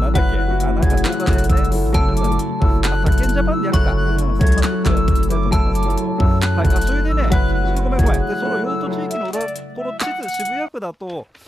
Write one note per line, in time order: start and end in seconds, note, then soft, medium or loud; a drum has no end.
0.00 0.14 A1 loud
0.00 5.49 C#3 medium
0.00 0.14 F#3 loud
0.00 1.91 F#3 medium
0.00 5.49 A3 medium
0.00 0.15 E4 medium
0.00 5.49 E4 medium
0.00 1.29 A4 loud
0.00 0.12 E6 medium
0.14 0.80 F#1 loud
0.14 0.40 F#3 loud
0.14 0.41 E4 loud
0.14 0.42 B4 loud
0.14 1.90 F#5 medium
0.14 0.35 F#6 loud
0.14 kick loud
0.14 closed hi-hat medium
0.38 0.57 F#6 medium
0.47 0.74 F#3 medium
0.47 0.75 E4 medium
0.47 0.76 F#4 medium
0.60 closed hi-hat medium
0.81 1.04 F#1 loud
0.81 1.16 F#3 medium
0.81 1.17 E4 medium
0.81 1.18 G#4 medium
0.81 1.02 G#6 medium
0.81 kick loud
0.81 closed hi-hat medium
0.90 closed hi-hat medium
0.97 closed hi-hat medium
1.04 1.47 F#6 medium
1.04 clap loud
1.04 closed hi-hat medium
1.12 closed hi-hat medium
1.20 closed hi-hat medium
1.26 1.49 F#1 loud
1.26 1.61 F#3 medium
1.26 1.62 E4 medium
1.26 1.63 A4 medium
1.26 kick loud
1.26 clap loud
1.26 closed hi-hat soft
1.33 closed hi-hat medium
1.38 closed hi-hat medium
1.44 closed hi-hat medium
1.49 1.85 F#1 loud
1.49 1.69 E6 medium
1.49 kick loud
1.49 closed hi-hat medium
1.57 closed hi-hat medium
1.65 closed hi-hat soft
1.70 1.89 F#3 medium
1.70 1.89 E4 medium
1.70 1.90 A4 medium
1.70 open hi-hat medium
1.83 1.94 A1 loud
1.93 2.37 F#1 loud
1.93 2.19 F#3 loud
1.93 9.07 F#3 medium
1.93 2.20 E4 medium
1.93 2.21 A4 loud
1.93 3.25 A5 loud
1.93 2.13 E6 medium
1.93 kick loud
1.93 closed hi-hat medium
2.17 2.36 D6 medium
2.17 closed hi-hat medium
2.24 2.53 F#3 medium
2.24 2.54 E4 medium
2.24 closed hi-hat medium
2.30 2.55 A4 medium
2.30 closed hi-hat soft
2.39 closed hi-hat medium
2.60 3.05 F#1 loud
2.60 2.95 F#3 medium
2.60 2.96 E4 medium
2.60 2.97 A4 medium
2.60 2.81 E6 medium
2.60 kick loud
2.84 3.03 F#6 medium
2.84 clap loud
2.84 closed hi-hat medium
3.05 3.49 F#1 loud
3.05 3.57 F#3 medium
3.05 3.58 E4 medium
3.05 3.59 A4 medium
3.05 3.49 F#6 medium
3.05 kick loud
3.05 closed hi-hat medium
3.12 closed hi-hat medium
3.18 closed hi-hat medium
3.23 closed hi-hat medium
3.29 closed hi-hat medium
3.51 3.70 E6 medium
3.72 4.38 F#1 loud
3.72 3.99 F#3 loud
3.72 3.99 E4 medium
3.72 4.00 A4 loud
3.72 5.04 C#6 loud
3.72 3.93 F#6 loud
3.72 kick loud
3.72 closed hi-hat medium
3.96 4.15 F#6 medium
4.05 4.32 F#3 medium
4.05 4.33 E4 medium
4.05 4.34 A4 medium
4.18 closed hi-hat medium
4.39 4.62 C#2 loud
4.39 4.74 F#3 medium
4.39 4.75 E4 medium
4.39 4.76 A4 medium
4.39 4.60 G#6 medium
4.39 kick loud
4.39 closed hi-hat soft
4.47 closed hi-hat medium
4.52 closed hi-hat medium
4.58 closed hi-hat medium
4.63 4.83 F#6 medium
4.63 clap loud
4.63 closed hi-hat medium
4.84 5.07 F#1 loud
4.84 5.19 F#3 medium
4.84 5.20 E4 medium
4.84 5.21 A4 medium
4.84 5.27 E6 medium
4.84 kick loud
4.84 clap loud
4.84 closed hi-hat medium
4.97 closed hi-hat soft
5.08 5.51 F#1 loud
5.08 kick medium
5.08 closed hi-hat soft
5.15 closed hi-hat medium
5.23 closed hi-hat medium
5.29 5.47 F#3 medium
5.29 5.48 E4 medium
5.29 5.48 A4 medium
5.29 5.50 D6 medium
5.29 closed hi-hat medium
5.51 5.96 F#1 loud
5.51 9.07 C#3 medium
5.51 5.78 F#3 loud
5.51 9.07 A3 medium
5.51 5.79 E4 medium
5.51 9.07 E4 medium
5.51 5.79 A4 loud
5.51 6.83 A5 loud
5.51 5.72 E6 medium
5.51 kick loud
5.51 closed hi-hat medium
5.75 5.94 D6 medium
5.75 closed hi-hat medium
5.83 6.11 F#3 medium
5.83 6.12 E4 medium
5.83 closed hi-hat medium
5.88 6.13 A4 medium
5.88 closed hi-hat soft
5.98 closed hi-hat medium
6.18 6.63 F#2 loud
6.18 6.53 F#3 medium
6.18 6.54 E4 medium
6.18 6.55 A4 medium
6.18 6.39 E6 medium
6.18 kick loud
6.42 6.61 F#6 medium
6.42 clap loud
6.42 closed hi-hat medium
6.63 7.11 F#1 loud
6.63 7.16 F#3 medium
6.63 7.17 E4 medium
6.63 7.17 A4 medium
6.63 7.06 F#6 medium
6.63 kick loud
6.63 closed hi-hat soft
6.70 closed hi-hat medium
6.76 closed hi-hat medium
6.82 closed hi-hat medium
6.87 closed hi-hat medium
7.09 7.31 A1 loud
7.09 7.29 E6 medium
7.30 7.96 F#1 loud
7.30 7.57 F#3 loud
7.30 7.58 E4 loud
7.30 7.58 B4 loud
7.30 9.07 F#5 medium
7.30 7.51 F#6 loud
7.30 kick loud
7.30 closed hi-hat medium
7.54 7.73 F#6 medium
7.64 7.90 F#3 medium
7.64 7.91 E4 medium
7.64 7.92 F#4 medium
7.77 closed hi-hat medium
7.97 8.20 F#1 loud
7.97 8.33 F#3 medium
7.97 8.33 E4 medium
7.97 8.34 G#4 medium
7.97 8.18 G#6 medium
7.97 kick loud
7.97 closed hi-hat medium
8.06 closed hi-hat medium
8.14 closed hi-hat medium
8.21 8.63 F#6 medium
8.42 8.77 F#3 medium
8.42 8.78 E4 medium
8.42 8.79 A4 medium
8.66 8.85 E6 medium
8.87 9.05 F#3 medium
8.87 9.06 E4 medium
8.87 9.07 A4 medium
9.10 9.30 E5 medium
9.10 closed hi-hat medium
9.33 9.53 D5 medium
9.33 closed hi-hat medium
9.41 closed hi-hat medium
9.48 closed hi-hat soft
9.56 closed hi-hat medium
9.78 9.97 E5 medium
10.00 10.20 F#5 medium
10.00 clap loud
10.00 closed hi-hat medium
10.23 10.65 F#5 medium
10.23 closed hi-hat soft
10.28 closed hi-hat medium
10.34 closed hi-hat medium
10.40 closed hi-hat medium
10.45 closed hi-hat medium